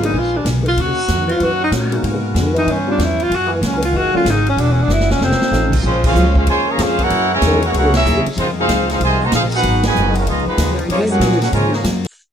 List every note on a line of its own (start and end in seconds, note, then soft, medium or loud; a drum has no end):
0.00 0.13 G#1 medium
0.00 0.13 G#3 medium
0.00 0.13 A#3 medium
0.00 0.13 B3 medium
0.00 0.14 D4 medium
0.00 0.13 D#4 medium
0.00 0.13 G#4 medium
0.00 0.61 B4 medium
0.00 0.14 F5 medium
0.00 ride medium
0.04 0.20 D#4 medium
0.04 0.14 G#4 medium
0.13 0.44 A#1 medium
0.13 0.35 A#2 soft
0.13 0.36 G#3 soft
0.13 0.36 B3 soft
0.13 0.61 D4 medium
0.13 0.36 D4 soft
0.13 0.61 A#4 medium
0.13 0.61 G#5 medium
0.18 0.38 F4 medium
0.36 0.47 D4 medium
0.45 0.76 B1 loud
0.45 0.67 A#2 medium
0.45 0.67 G#3 medium
0.45 0.68 B3 medium
0.45 0.68 D4 medium
0.45 snare medium
0.45 hi-hat pedal medium
0.45 ride medium
0.66 0.82 F4 medium
0.66 ride soft
0.76 1.08 D#2 medium
0.76 0.98 D#3 soft
0.76 0.99 A#3 soft
0.76 0.99 C#4 medium
0.76 2.03 D#4 medium
0.76 1.00 F#4 soft
0.76 2.66 A#4 medium
0.76 2.03 C#5 medium
0.76 2.04 F#5 medium
0.76 ride medium
0.81 1.30 F#4 loud
1.08 1.39 F2 medium
1.08 1.30 D#3 medium
1.08 1.30 A#3 medium
1.08 1.31 C#4 medium
1.08 1.31 F#4 medium
1.08 snare medium
1.08 hi-hat pedal medium
1.08 ride medium
1.29 1.45 F4 medium
1.29 ride soft
1.40 1.70 F#2 medium
1.40 1.62 D#3 soft
1.40 1.62 A#3 medium
1.40 1.63 C#4 medium
1.40 1.63 F#4 medium
1.40 1.62 F#4 loud
1.40 ride medium
1.64 1.70 D#4 loud
1.71 2.02 A#2 loud
1.71 1.93 D#3 medium
1.71 1.94 A#3 medium
1.71 1.94 C#4 medium
1.71 1.94 F#4 medium
1.71 snare medium
1.71 hi-hat pedal medium
1.71 ride medium
1.92 2.33 G#3 medium
1.92 2.33 A#3 medium
1.92 2.33 B3 medium
1.92 2.34 D#4 medium
1.92 2.34 F#4 medium
1.92 ride medium
2.03 2.34 G#2 medium
2.03 2.25 G#3 medium
2.03 2.25 B3 medium
2.03 2.26 F#4 medium
2.03 2.68 F#4 medium
2.03 2.26 A#4 medium
2.03 3.30 B4 medium
2.03 2.67 G#5 medium
2.03 ride medium
2.34 2.66 F2 medium
2.34 2.56 G#3 medium
2.34 2.57 B3 medium
2.34 2.57 F#4 medium
2.34 2.57 A#4 medium
2.34 snare medium
2.34 hi-hat pedal medium
2.34 ride medium
2.56 2.73 D#4 medium
2.56 ride medium
2.66 2.98 G2 medium
2.66 2.88 G2 medium
2.66 2.89 F3 medium
2.66 2.89 B3 medium
2.66 2.90 C#4 medium
2.66 3.30 F4 medium
2.66 3.31 C#5 medium
2.66 3.31 G5 medium
2.66 ride medium
2.72 2.90 C#4 medium
2.87 2.98 G3 medium
2.87 2.98 B3 medium
2.87 2.98 C#4 medium
2.87 2.98 D4 medium
2.87 3.05 D4 medium
2.87 2.98 F4 medium
2.98 3.29 E2 loud
2.98 3.20 G2 medium
2.98 3.21 F3 medium
2.98 3.21 B3 medium
2.98 3.21 C#4 medium
2.98 snare medium
2.98 hi-hat pedal medium
2.98 ride medium
3.04 3.24 E4 medium
3.20 3.37 F4 loud
3.20 ride medium
3.30 3.61 F#2 medium
3.30 3.52 F#3 soft
3.30 3.52 A#3 soft
3.30 3.53 F4 soft
3.30 4.57 F#4 medium
3.30 3.53 G#4 soft
3.30 4.57 A#4 medium
3.30 4.57 F5 medium
3.30 4.57 G#5 medium
3.30 ride medium
3.35 3.53 F#4 loud
3.53 3.68 A#3 medium
3.61 3.93 C#2 loud
3.61 3.84 F#3 medium
3.61 3.84 A#3 medium
3.61 3.84 F4 medium
3.61 3.84 G#4 medium
3.61 snare medium
3.61 hi-hat pedal medium
3.61 ride medium
3.66 3.84 C#4 medium
3.82 3.99 F4 medium
3.82 ride medium
3.93 4.12 F#1 medium
3.93 4.15 F#3 medium
3.93 4.16 A#3 medium
3.93 4.16 F4 medium
3.93 4.17 G#4 medium
3.97 4.16 F#4 loud
4.14 4.24 F#3 medium
4.14 4.25 G#3 medium
4.14 4.25 A#3 medium
4.14 4.25 C#4 medium
4.14 4.25 F4 medium
4.14 4.31 F4 loud
4.14 muted upright bass stroke soft
4.25 4.56 G#1 loud
4.25 4.47 F#3 medium
4.25 4.47 A#3 medium
4.25 4.48 F4 medium
4.25 4.48 G#4 medium
4.25 snare medium
4.25 hi-hat pedal medium
4.25 ride medium
4.30 4.48 D#4 medium
4.46 4.62 C#4 loud
4.46 ride medium
4.56 4.87 E1 medium
4.56 4.79 E3 soft
4.56 4.79 G#3 soft
4.56 4.80 D4 medium
4.56 5.20 E4 medium
4.56 4.80 F#4 medium
4.56 5.20 G#4 medium
4.56 5.20 D5 medium
4.56 5.20 F#5 medium
4.56 ride medium
4.61 4.73 D4 medium
4.72 4.84 C#4 medium
4.83 4.94 D4 medium
4.88 5.18 F#1 loud
4.88 5.10 E3 medium
4.88 5.11 G#3 medium
4.88 5.11 D4 medium
4.88 5.11 F#4 medium
4.88 snare medium
4.88 hi-hat pedal medium
4.93 5.11 E4 loud
5.00 snare medium
5.10 5.25 C#4 medium
5.10 snare medium
5.19 5.39 F1 medium
5.19 5.41 F2 soft
5.19 5.42 D#3 medium
5.19 5.42 A3 medium
5.19 5.43 C#4 medium
5.19 5.84 D#4 medium
5.19 5.83 A4 medium
5.19 5.83 C5 medium
5.19 5.83 F5 medium
5.19 snare medium
5.24 5.80 C4 loud
5.31 snare medium
5.40 muted upright bass stroke soft
5.40 snare loud
5.51 5.82 A1 loud
5.51 5.73 F2 medium
5.51 5.74 D#3 medium
5.51 5.70 F3 medium
5.51 5.70 A3 medium
5.51 5.74 A3 medium
5.51 5.71 C4 medium
5.51 5.71 C#4 medium
5.51 5.74 C#4 medium
5.51 5.71 D#4 medium
5.51 snare medium
5.51 hi-hat pedal medium
5.72 kick medium
5.72 crash medium
5.82 6.14 A#1 loud
5.82 7.09 C#3 medium
5.82 6.03 F3 medium
5.82 10.22 G#3 medium
5.82 6.03 G#3 medium
5.82 6.04 A#3 medium
5.82 8.21 A#3 medium
5.82 6.03 C4 medium
5.82 6.05 C#4 soft
5.82 7.09 C#4 medium
5.82 6.04 C#4 medium
5.82 6.04 F4 medium
5.82 6.05 G#4 medium
5.82 6.05 C5 medium
5.82 6.04 C5 loud
5.86 6.04 G#3 medium
6.04 6.34 G#3 medium
6.04 6.34 C#4 medium
6.04 6.35 C#4 medium
6.04 6.34 F4 loud
6.04 6.35 G#4 medium
6.04 6.35 C5 medium
6.04 6.35 F5 loud
6.04 kick loud
6.04 crash medium
6.15 6.46 C#2 loud
6.15 6.36 A#3 medium
6.15 6.37 C#4 medium
6.15 6.37 G#4 medium
6.15 6.38 C5 medium
6.15 hi-hat pedal medium
6.35 6.47 G#3 medium
6.35 6.47 C#4 medium
6.35 6.48 C#4 medium
6.35 6.47 F4 medium
6.35 6.48 G#4 medium
6.35 6.48 C5 medium
6.35 6.48 F5 loud
6.35 kick medium
6.46 6.77 D#2 medium
6.46 6.67 C#3 medium
6.46 6.67 F3 medium
6.46 6.67 G#3 loud
6.46 6.68 A#3 soft
6.46 6.69 C#4 soft
6.46 6.67 F4 loud
6.46 6.69 G#4 soft
6.46 6.70 C5 medium
6.46 6.67 C5 loud
6.46 6.67 C#5 medium
6.46 6.67 G#5 loud
6.46 ride medium
6.68 6.79 C#3 medium
6.68 6.79 F3 medium
6.68 6.80 A#3 medium
6.68 6.80 G#4 medium
6.68 6.80 C#5 medium
6.68 6.80 F5 medium
6.68 6.80 A#5 loud
6.78 7.09 F2 loud
6.78 6.99 G#3 medium
6.78 7.00 A#3 medium
6.78 7.00 C#4 medium
6.78 6.98 C#4 medium
6.78 6.99 F4 medium
6.78 7.01 G#4 medium
6.78 7.00 G#4 medium
6.78 7.01 C5 medium
6.78 snare medium
6.78 hi-hat pedal medium
6.78 ride medium
6.82 7.01 C#4 medium
6.82 7.00 C5 medium
6.82 7.01 F5 loud
6.99 7.31 A#3 medium
6.99 7.31 C#4 medium
6.99 7.31 F#4 medium
6.99 7.32 C#5 loud
6.99 7.32 F#5 loud
6.99 kick medium
6.99 ride medium
7.03 7.32 E4 loud
7.03 7.32 A#4 loud
7.09 7.41 F#2 medium
7.09 8.21 E3 medium
7.09 7.31 F#3 soft
7.09 7.32 A#3 medium
7.09 7.32 E4 medium
7.09 8.21 F#4 medium
7.09 7.32 G#4 medium
7.09 ride medium
7.32 7.61 C#3 loud
7.32 7.61 E3 medium
7.32 7.60 G#3 loud
7.32 7.62 E4 loud
7.32 7.62 A#4 loud
7.32 7.62 C#5 loud
7.32 7.62 G#5 loud
7.42 7.72 E2 loud
7.42 7.63 F#3 medium
7.42 7.63 A#3 medium
7.42 7.64 E4 medium
7.42 7.64 G#4 medium
7.42 snare medium
7.42 hi-hat pedal medium
7.42 ride medium
7.62 7.74 A#3 medium
7.62 7.74 C#4 medium
7.62 7.75 E4 medium
7.62 7.74 F#4 medium
7.62 7.74 A#4 medium
7.62 7.75 C#5 medium
7.62 7.75 F#5 loud
7.62 ride medium
7.73 8.04 C#2 medium
7.73 7.94 F#3 medium
7.73 7.95 A#3 medium
7.73 7.95 E4 medium
7.73 7.94 E4 medium
7.73 7.95 G#4 medium
7.73 ride medium
7.77 7.94 A#3 medium
7.77 7.94 C#4 medium
7.77 7.95 F#4 loud
7.77 7.94 A#4 medium
7.77 7.94 C#5 medium
7.77 7.94 F#5 loud
7.94 8.25 A#3 medium
7.94 8.25 C#4 medium
7.94 8.25 E4 medium
7.94 8.25 G#4 medium
7.94 8.25 A#4 medium
7.94 8.25 E5 loud
7.94 snare loud
7.94 ride medium
8.05 8.24 D#2 loud
8.05 8.26 F#3 medium
8.05 8.27 A#3 medium
8.05 8.27 E4 medium
8.05 8.27 G#4 medium
8.05 hi-hat pedal medium
8.25 muted upright bass stroke soft
8.25 ride medium
8.36 8.67 F2 medium
8.36 10.88 D#3 medium
8.36 8.47 D#3 medium
8.36 8.57 F3 soft
8.36 8.48 G#3 medium
8.36 8.58 C4 soft
8.36 9.62 C4 medium
8.36 8.47 C4 medium
8.36 8.58 D#4 soft
8.36 8.48 D#4 medium
8.36 9.63 F4 medium
8.36 8.59 G#4 medium
8.36 8.48 C5 medium
8.36 ride medium
8.40 8.48 F4 medium
8.60 8.88 G#3 medium
8.60 8.88 C4 medium
8.60 8.88 D#4 medium
8.60 8.88 F4 medium
8.60 8.88 G#4 medium
8.60 8.88 C5 medium
8.60 8.88 F5 loud
8.68 8.99 C#2 loud
8.68 8.89 F3 medium
8.68 8.90 C4 medium
8.68 8.90 D#4 medium
8.68 8.90 G#4 medium
8.68 snare medium
8.68 hi-hat pedal medium
8.68 ride medium
8.89 9.01 G#3 medium
8.89 9.01 C4 medium
8.89 9.01 D#4 medium
8.89 9.01 F4 medium
8.89 9.01 G#4 medium
8.89 9.01 C5 medium
8.89 9.01 F5 medium
8.89 snare soft
8.89 ride medium
8.99 9.31 C2 medium
8.99 9.21 F3 medium
8.99 9.21 C4 medium
8.99 9.22 D#4 medium
8.99 9.22 G#4 medium
8.99 ride medium
9.03 9.21 C3 medium
9.03 9.20 D#3 medium
9.03 9.20 G#3 medium
9.03 9.21 F4 medium
9.03 9.21 C5 medium
9.03 9.21 D#5 medium
9.03 9.21 G#5 loud
9.24 9.34 A#3 medium
9.24 9.33 F#4 medium
9.24 9.33 C5 medium
9.24 9.34 D#5 medium
9.24 9.34 A#5 loud
9.32 9.62 A#1 loud
9.32 9.53 F3 medium
9.32 9.43 G#3 medium
9.32 9.53 C4 medium
9.32 9.53 D#4 medium
9.32 9.44 D#4 medium
9.32 9.44 F4 medium
9.32 9.54 G#4 medium
9.32 9.44 G#4 medium
9.32 9.44 F5 medium
9.32 snare medium
9.32 hi-hat pedal medium
9.32 ride medium
9.36 9.44 C4 medium
9.36 9.44 C5 medium
9.52 9.83 B3 medium
9.52 9.83 D#4 medium
9.52 9.83 F#4 medium
9.52 9.83 G#4 loud
9.52 9.83 B4 loud
9.52 9.83 F#5 loud
9.52 ride medium
9.62 9.94 G#1 loud
9.62 9.84 G#2 soft
9.62 9.84 F#3 medium
9.62 10.25 B3 medium
9.62 9.85 B3 medium
9.62 9.85 D#4 medium
9.62 10.26 F#4 medium
9.62 ride medium
9.83 10.14 B2 medium
9.83 10.14 D#3 medium
9.83 10.14 G#3 medium
9.83 10.14 F#4 medium
9.83 10.15 B4 medium
9.83 10.14 D#5 medium
9.83 10.14 G#5 loud
9.83 snare loud
9.83 ride medium
9.94 10.25 F#1 loud
9.94 10.16 G#2 medium
9.94 10.16 F#3 medium
9.94 10.16 B3 medium
9.94 10.17 D#4 medium
9.94 hi-hat pedal medium
10.15 10.27 C#4 medium
10.15 10.27 F4 medium
10.15 10.27 F#4 medium
10.15 10.27 A#4 medium
10.15 10.27 F5 medium
10.15 ride medium
10.25 10.45 C#2 medium
10.25 10.47 C#3 medium
10.25 10.48 F3 medium
10.25 10.46 G#3 medium
10.25 10.89 B3 medium
10.25 10.48 B3 soft
10.25 10.46 B3 medium
10.25 10.89 C#4 medium
10.25 12.07 D#4 medium
10.25 10.46 D#4 medium
10.25 10.48 D#4 medium
10.25 10.46 F4 medium
10.25 ride medium
10.29 10.47 G#4 medium
10.29 10.47 D#5 medium
10.46 10.77 F3 medium
10.46 10.77 G#3 medium
10.46 10.77 B3 medium
10.46 10.77 D#4 medium
10.46 10.77 F4 medium
10.46 10.77 B4 loud
10.46 muted upright bass stroke soft
10.57 10.88 D#2 loud
10.57 10.79 C#3 medium
10.57 10.79 F3 medium
10.57 10.79 B3 medium
10.57 10.80 D#4 medium
10.57 snare medium
10.57 hi-hat pedal medium
10.57 ride medium
10.79 ride medium
10.88 11.19 F#2 medium
10.88 12.07 C#3 medium
10.88 10.99 F3 medium
10.88 11.10 F#3 soft
10.88 12.07 G#3 medium
10.88 12.07 A#3 medium
10.88 11.11 A#3 soft
10.88 10.99 A#3 medium
10.88 11.00 A#3 medium
10.88 11.11 C4 soft
10.88 10.99 C#4 medium
10.88 11.11 F4 soft
10.88 11.00 F4 medium
10.88 10.99 G#4 medium
10.88 10.99 C#5 medium
10.88 ride medium
11.10 11.39 A#3 medium
11.10 11.40 C#4 medium
11.10 11.39 F#4 medium
11.10 11.40 G#4 medium
11.10 11.40 A#4 medium
11.10 11.40 F#5 loud
11.19 11.51 A#2 loud
11.19 11.42 F#3 medium
11.19 11.42 A#3 medium
11.19 11.42 C4 medium
11.19 11.43 F4 medium
11.19 snare medium
11.19 hi-hat pedal medium
11.19 ride medium
11.31 snare soft
11.42 11.52 A#3 medium
11.42 11.52 C#4 medium
11.42 11.53 C#4 medium
11.42 11.52 F#4 medium
11.42 11.53 G#4 medium
11.42 11.53 A#4 medium
11.42 11.53 F#5 medium
11.42 snare medium
11.42 ride medium
11.52 11.83 G#2 medium
11.52 11.71 C#3 medium
11.52 11.71 F3 medium
11.52 11.74 F#3 soft
11.52 11.71 G#3 medium
11.52 11.74 A#3 medium
11.52 11.74 C4 medium
11.52 11.72 F4 medium
11.52 11.75 F4 medium
11.52 11.72 A#4 medium
11.52 11.72 C#5 medium
11.52 11.72 G#5 medium
11.52 ride medium
11.71 11.83 C#3 medium
11.71 11.83 F3 medium
11.71 11.83 A#3 medium
11.71 11.84 G#4 medium
11.71 11.85 C#5 medium
11.71 11.84 F5 medium
11.71 11.85 A#5 medium
11.71 snare soft
11.83 12.07 F#2 loud
11.83 12.05 F#3 medium
11.83 12.05 A#3 medium
11.83 12.05 C4 medium
11.83 12.06 F4 medium
11.83 snare medium
11.83 hi-hat pedal medium
11.83 ride medium